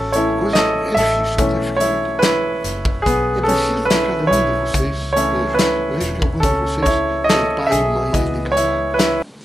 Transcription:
Already playing: A1 E3 A3 C#4 F#4 A4 D#5 E5
0.12 E3 A3 C#4 E4 C#5, closed hi-hat
0.53 A4 D#5, snare, closed hi-hat
0.95 A1 A4 E5, closed hi-hat
1.38 B1 E3 A3 C#4, kick, closed hi-hat
1.77 E4 C#5, closed hi-hat
2.19 B4, snare, closed hi-hat
2.23 E4
2.64 F#1, closed hi-hat
2.85 kick
3.02 B3 G#4
3.06 B1, kick, closed hi-hat
3.43 A4
3.48 C#4, closed hi-hat
3.85 B4
3.90 E4, snare, closed hi-hat
4.27 C#5
4.31 B1 E4, closed hi-hat
4.74 C#2, kick, closed hi-hat
5.13 E3 A3 C#4 C#5, closed hi-hat
5.17 E4
5.54 B4
5.59 E4, snare, closed hi-hat
6.00 E1, closed hi-hat
6.22 kick
6.40 C#2 A4, kick, closed hi-hat
6.44 C#4
6.83 C#5, kick, closed hi-hat
6.87 E4
7.24 D#5
7.29 A4, snare, closed hi-hat
7.67 E5
7.71 B1 G#4, closed hi-hat
8.12 C#2 E3 B3 D#5, kick, closed hi-hat
8.52 C#5
8.57 E4, closed hi-hat
8.94 B4
8.99 E4, snare, closed hi-hat

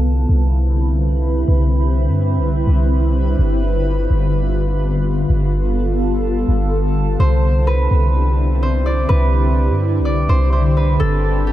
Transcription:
Already playing: C2 D3 G3 C4 E4 B4
0.29 C2
1.48 C2
2.08 G2
2.37 C2
2.67 C2
3.39 G1 B3 F4
4.10 G1
5.29 G1 A4
6.48 G1
7.19 C2 D3 C4 D4 E4 G4 C5
7.67 B4
7.91 C2
8.63 C5
8.86 D5
9.09 C2 B4
9.69 G2
9.99 C2
10.05 D5
10.29 C2 C5
10.53 C5
10.77 B4
11.00 G1 A4
11.47 G4

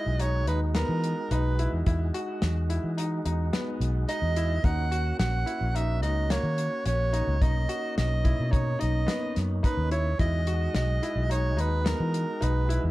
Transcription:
Already playing: G#3 D#4 E4 F#4 D#5
0.06 B1
0.19 D#4 C#5, closed hi-hat
0.47 D#2 D#4 B4, closed hi-hat
0.75 B3 A#4, snare, closed hi-hat
0.89 E3
1.04 closed hi-hat
1.31 B1 D#4 B4, closed hi-hat
1.59 E4, closed hi-hat
1.73 E2
1.86 E2 E4, kick, closed hi-hat
2.14 F#4, closed hi-hat
2.42 E2, snare, closed hi-hat
2.70 E4, closed hi-hat
2.84 E3
2.97 D#4, closed hi-hat
3.25 E2 D#4, closed hi-hat
3.53 B3, snare, closed hi-hat
3.80 B1, closed hi-hat
4.09 D#4 D#5, closed hi-hat
4.22 E2
4.36 E4, closed hi-hat
4.62 D#2 A#3 C#4 D#4 F#4 F#5, kick, closed hi-hat
4.92 F#4, closed hi-hat
5.19 A#1 F#5, snare, closed hi-hat
5.46 E4, closed hi-hat
5.61 A#1
5.75 D#4 E5, closed hi-hat
6.02 C#2 D#4 D#5, closed hi-hat
6.30 A#3 C#5, snare, closed hi-hat
6.43 D#3
6.58 closed hi-hat
6.86 A#1 C#4 C#5, closed hi-hat
7.13 D#4, closed hi-hat
7.27 C#2
7.40 B1 A#3 C#4 D#4 D#5, kick, closed hi-hat
7.69 F#4, closed hi-hat
7.98 B1 D#5, snare, closed hi-hat
8.24 E4, kick, closed hi-hat
8.40 B2
8.51 D#4 C#5, kick, closed hi-hat
8.79 B1 D#4 D#5, closed hi-hat
9.07 B3, snare, closed hi-hat
9.36 F#2, snare, closed hi-hat
9.63 D#4 B4, kick, closed hi-hat
9.77 D#2
9.91 E4 C#5, closed hi-hat
10.18 E2 G#3 D#4 E4 F#4 D#5, kick, closed hi-hat
10.47 F#4, closed hi-hat
10.75 B1 D#5, snare, closed hi-hat
11.03 E4, closed hi-hat
11.16 B1
11.30 D#4 C#5, closed hi-hat
11.57 D#2 D#4 B4, closed hi-hat
11.85 B3 A#4, snare, closed hi-hat
12.00 E3
12.14 closed hi-hat
12.41 B1 D#4 B4, closed hi-hat
12.69 E4, closed hi-hat
12.84 E2

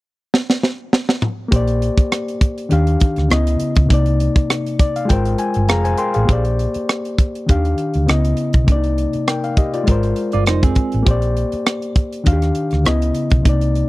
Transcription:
0.34 snare
0.50 snare
0.63 snare
0.93 snare
1.09 snare
1.22 mid tom
1.48 A#3 G4, kick, closed hi-hat
1.53 A#1 C5 D5
1.67 closed hi-hat
1.82 closed hi-hat
1.98 muted fingered electric bass stroke, kick, closed hi-hat
2.12 cross-stick, closed hi-hat
2.28 closed hi-hat
2.41 kick, closed hi-hat
2.58 closed hi-hat
2.69 D#2 D#3 D4 G4 F5, closed hi-hat
2.87 closed hi-hat
3.00 kick, closed hi-hat
3.16 D2, cross-stick, closed hi-hat
3.28 C#2 C#3 B3 E4 D#5, cross-stick, closed hi-hat
3.47 closed hi-hat
3.60 muted fingered electric bass stroke, closed hi-hat
3.75 C#2, kick, closed hi-hat
3.86 C3 A#3
3.90 C2 D#4 D5, kick, closed hi-hat
4.06 closed hi-hat
4.20 closed hi-hat
4.36 muted fingered electric bass stroke, kick, closed hi-hat
4.50 cross-stick, closed hi-hat
4.67 closed hi-hat
4.79 D5, kick, closed hi-hat
4.96 F5, closed hi-hat
5.05 G#3 F4 G5
5.09 G#1 A#4 C5, kick, closed hi-hat
5.25 closed hi-hat
5.38 G#5, closed hi-hat
5.54 G1, closed hi-hat
5.69 F1 G#4 F5 A#5, cross-stick, closed hi-hat
5.84 C5 G#5, closed hi-hat
5.98 A#4 G5 C6, closed hi-hat
6.14 A1 G#4 F5, closed hi-hat
6.25 A#3 G4, kick, closed hi-hat
6.29 A#1 C5 D5
6.45 closed hi-hat
6.59 closed hi-hat
6.74 muted fingered electric bass stroke, closed hi-hat
6.89 cross-stick, closed hi-hat
7.05 closed hi-hat
7.18 kick, closed hi-hat
7.35 closed hi-hat
7.46 D#2 D#3 D4 G4, kick, closed hi-hat
7.51 F5
7.65 closed hi-hat
7.78 closed hi-hat
7.94 D2, closed hi-hat
8.06 C#2 C#3 B3 E4 D#5, cross-stick, closed hi-hat
8.25 closed hi-hat
8.37 closed hi-hat
8.53 B1, kick, closed hi-hat
8.64 C2 C3 A#3, kick, closed hi-hat
8.69 D4 D5
8.76 D#4
8.84 closed hi-hat
8.98 closed hi-hat
9.13 muted fingered electric bass stroke, closed hi-hat
9.28 A#4 G5, cross-stick, closed hi-hat
9.44 F5, closed hi-hat
9.57 G4 D#5, kick, closed hi-hat
9.74 F4 D5, closed hi-hat
9.84 G#3 F4, kick, closed hi-hat
9.88 G#1 A#4 C5
10.03 closed hi-hat
10.16 closed hi-hat
10.32 G1 F4 D5, closed hi-hat
10.46 F1 D#4 C5, cross-stick, closed hi-hat
10.63 C4 G#4, kick, closed hi-hat
10.75 kick, closed hi-hat
10.92 A1, closed hi-hat
11.03 A#3 G4, kick, closed hi-hat
11.07 A#1 C5 D5
11.22 closed hi-hat
11.37 closed hi-hat
11.52 muted fingered electric bass stroke, closed hi-hat
11.66 cross-stick, closed hi-hat
11.82 closed hi-hat
11.96 kick, closed hi-hat
12.13 closed hi-hat
12.24 D#2 D#3 D4 F#4 F5, kick, closed hi-hat
12.33 G4
12.42 cross-stick, closed hi-hat
12.55 closed hi-hat
12.71 D2, cross-stick, closed hi-hat
12.84 C#2 C#3 B3 E4 D#5, cross-stick, closed hi-hat
13.02 closed hi-hat
13.14 closed hi-hat
13.30 B1, kick, closed hi-hat
13.42 C2 C3 A#3, kick, closed hi-hat
13.47 D#4 D5
13.61 closed hi-hat
13.75 closed hi-hat

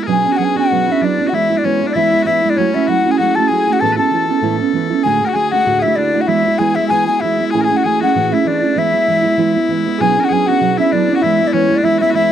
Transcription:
0.03 G#4 A#4
0.07 B2 F#3 B3 C#4 D4 G#4
0.12 G#5
0.24 B3 C#4 D4
0.32 F#4
0.37 F#3 B3 C#4 G#4 F#5
0.41 D4 G#5
0.55 B3 C#4 D4 F#4 F#5
0.71 B2 F#3 B3 C#4 D4
0.86 C#4 D4 E4
0.91 B3 E5
1.01 F#3 B3 C#4 D4 D5
1.17 B3 C#4 D4
1.26 F#4 F#5
1.32 E3 G#3 B3 E4 E5
1.50 G#3 B3 E4
1.57 D4 D5
1.63 E3 G#3 B3 C#4 E4 C#5
1.81 G#3 B3 E4
1.87 D4 D5
1.93 E3 G#3 B3 E4 E5
2.12 G#3 B3 E4
2.23 E3 G#3 E4 F#4 E5
2.27 B3 E4
2.43 G#3 B3 E4
2.50 D4 D5
2.56 F#3 A3 C#4 F#4 C#5
2.73 A3 C#4 E4 F#4 E5
2.87 F#3 A3 C#4 F#4 F#5
3.05 A3 C#4 F#4
3.11 G#4 G#5
3.18 F#3 A3 C#4 F#4 F#5
3.35 C#4 F#4 A4 A5
3.39 A3
3.48 F#3 A3 G#4 G#5
3.52 C#4 F#4
3.67 A3 C#4 F#4
3.72 F#4 F#5
3.80 A2 E3 B3 C#4 E4 A4 A5
3.92 B4
3.96 B3 C#4 E4 A4 A5
4.11 E3 B3 C#4 E4
4.28 B3 C#4 E4
4.41 A2 E3 B3 C#4 E4 A4
4.59 B3 C#4 E4
4.73 E3 B3 C#4 E4
4.90 B3 C#4 E4
5.03 D2 A2 D3 A3 D4 F#4 G#4 G#5
5.20 D3 A3 D4 F#4
5.25 F#4 A#4 F#5
5.29 F#4
5.34 D3 A3 D4 F#4 G#4 G#5
5.51 A3 D4 F#4 F#5
5.55 D3
5.66 D2 A2 D3 A3 D4 F#4
5.79 E4 F#4 G#4 E5
5.84 D3 A3 D4 E4
5.96 D3 A3 D4 F#4 D5
6.14 D3 A3 D4 F#4
6.20 F#4 F#5
6.27 E3 G#3 B3 E4 E5
6.45 G#3 B3 E4
6.58 E3 G#3 B3 E4 G#4 G#5
6.75 B3 E4 E5
6.79 G#3
6.88 E3 G#3 G#4 G#5
6.92 B3 E4
7.06 G#3 B3 E4 G#4 G#5
7.19 E3 E4 E5
7.23 G#3 B3 E4
7.40 G#3 B3
7.51 A2 E3 A3 C#4 G#4 G#5
7.55 E4 G#5
7.61 G#4 A#4 G#5
7.67 C#4 E4 G#4
7.72 A3
7.77 F#4 F#5
7.84 E3 A3 C#4 E4 G#4 G#5
8.00 A3 C#4 E4 F#4 F#5
8.15 A2 E3 A3 C#4 E4
8.31 A3 C#4 E4 E5
8.43 E3 A3 C#4 D4 E4
8.47 D4 E4 D5
8.62 A3 C#4 D4 E4
8.76 E3 G#3 B3 E4 E5
8.93 G#3 B3 E4
9.08 E3 G#3 B3 E4
9.23 G#3 B3 E4
9.37 E3 G#3 B3 E4
9.54 G#3 B3 E4
9.69 E3 G#3 B3 E4
9.86 G#3 B3 E4
9.98 B2 F#3 B3 C#4 G#4 G#5
10.02 D4
10.17 C#4 D4 A#4
10.24 F#4 F#5
10.29 F#3 B3 C#4 D4 G#4 G#5
10.47 B3 C#4 D4 F#4 F#5
10.60 B2 F#3 B3 C#4 D4 F#4
10.77 B3 C#4 D4 E4 E5
10.91 F#3 B3 C#4 D4 D5
11.00 D4
11.08 B3 C#4 D4
11.16 F#4 F#5
11.21 E3 G#3 B3 E4 E5
11.26 E4
11.39 G#3 B3 E4
11.46 D4 D5
11.53 E3 G#3 B3 C#4 E4 C#5
11.69 G#3 B3 E4
11.76 D4 D5
11.83 E3 G#3 B3 E4 E5
11.99 B3 E4 F#4 E5
12.03 G#3
12.11 E3 E4 F#4 E5
12.15 G#3 B3 E4

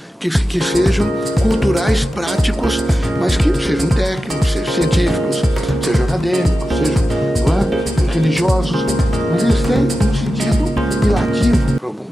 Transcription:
0.35 C#3 G#3 A#3 F4, kick, muted conga, shaker
0.50 shaker
0.61 C#4 F4 G#4 A#4 C5, muted conga
0.74 djembe tone, shaker
0.86 kick, low conga, shaker
1.00 C#4 F4 G#4 A#4 D#5, muted conga, low conga, shaker
1.25 muted conga, shaker
1.37 C#4 F4 G#4 A#4 C5, kick, low conga, shaker
1.50 muted conga, djembe slap, shaker
1.62 high conga, djembe tone, djembe bass
1.76 muted conga, djembe slap, shaker
1.87 C#4 F4 G#4 A#4 C5, kick, high conga, shaker
2.02 high conga, shaker
2.13 muted conga, djembe tone
2.27 C#4 F4 G#4 A#4 D#5, shaker
2.38 kick, muted conga, shaker
2.53 shaker
2.63 C#4 F4 G#4 A#4 C5, muted conga, djembe bass
2.78 djembe tone, shaker
2.89 kick, low conga, shaker
3.03 C#4 F4 G#4 A#4 D#5, muted conga, low conga, shaker
3.15 high conga
3.28 kick, muted conga, djembe bass, shaker
3.40 C#4 F4 G#4 A#4 C5, kick, shaker
3.54 muted conga, high conga, shaker
3.65 djembe tone
3.79 muted conga, djembe tone, shaker
3.91 C#4 F4 G#4 A#4 C5, kick, high conga, shaker
4.05 shaker
4.17 muted conga
4.30 C#4 F4 G#4 A#4 D#5, djembe slap, shaker
4.42 kick, muted conga, shaker
4.56 shaker
4.67 C#4 F4 G#4 A#4 C5, muted conga
4.81 djembe tone, shaker
4.93 kick, low conga, shaker
5.06 C#4 F4 G#4 A#4 D#5, muted conga, low conga, shaker
5.33 muted conga, shaker
5.43 C#4 F4 G#4 A#4 C5, kick, low conga, shaker
5.56 djembe slap, muted conga, shaker
5.69 djembe tone, high conga, djembe bass
5.83 muted conga, djembe slap, shaker
5.94 C#4 F4 G#4 A#4 C5, kick, high conga, shaker
6.08 high conga, shaker
6.19 muted conga, djembe tone
6.33 C#4 F4 G#4 A#4 D#5, shaker
6.45 kick, muted conga, shaker
6.60 shaker
6.70 C#4 F4 G#4 A#4 C5, muted conga, djembe bass
6.84 djembe tone, shaker
6.96 kick, low conga, shaker
7.10 C#4 F4 G#4 A#4 D#5, muted conga, low conga, shaker
7.22 high conga
7.35 kick, muted conga, high conga, djembe bass, shaker
7.47 C#4 F4 G#4 A#4 C5, kick, djembe tone, shaker
7.61 muted conga, high conga, shaker
7.72 C#4 F4 G#4 A#4 C5, djembe tone
7.86 muted conga, djembe tone, shaker
7.98 kick, high conga, shaker
8.11 C#4 F4 G#4 A#4 C5, shaker
8.23 muted conga
8.37 djembe slap, shaker
8.48 A#4, kick, muted conga, shaker
8.63 shaker
8.73 C#4 F4 G#4 A#4 C5, muted conga
8.88 djembe tone, shaker
8.99 kick, low conga, shaker
9.13 C#4 F4 G#4 A#4 D#5, muted conga, low conga, shaker
9.38 muted conga, shaker
9.49 C#4 F4 G#4 A#4 C5, kick, low conga, shaker
9.64 muted conga, djembe slap, shaker
9.76 djembe tone, high conga, djembe bass
9.90 djembe slap, muted conga, shaker
10.00 C#4 F4 G#4 A#4 C5, kick, high conga, shaker
10.15 high conga, shaker
10.26 muted conga, djembe tone
10.40 C#4 F4 G#4 A#4 D#5, shaker
10.51 kick, muted conga, shaker
10.66 shaker
10.77 C#4 F4 G#4 A#4 C5, muted conga, djembe bass
10.91 djembe tone, shaker
11.02 kick, low conga, shaker
11.16 C#4 F4 G#4 A#4 D#5, muted conga, low conga, shaker
11.28 high conga
11.42 kick, muted conga, djembe bass, shaker
11.53 C#4 F4 G#4 A#4 C5, kick, shaker
11.68 muted conga, high conga, shaker

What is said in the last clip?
que, que sejam culturais, práticos, mas que sejam técnicos, sejam científicos, sejam acadêmicos, sejam é, religiosos, mas eles têm um sentido ilativo